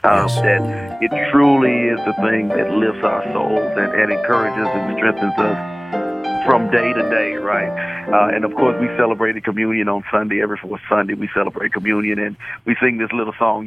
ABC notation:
X:1
M:4/4
L:1/8
Q:"Swing" 1/4=112
K:Bb
V:1 name="Upright piano"
[dfb] [Bdg]2 f [cd^f] f [^FAd] g | [=Bdf] [GBd]2 [Bdf]2 d e d | [=egc'] [cea]2 g [_efa]2 [Acf] g | [Bcf] e d c d2 [FAc]2 |
[B,,F,DFBd] z6 z |]
V:2 name="Upright piano"
B,,2 [B,DF]2 D,2 [A,CD]2 | G,,2 [G,=B,F]2 D,,2 [G,B,F]2 | C,2 [G,B,=E]2 F,,2 [G,C_E]2 | F,,2 [B,CE]2 F,,2 [A,CE]2 |
z8 |]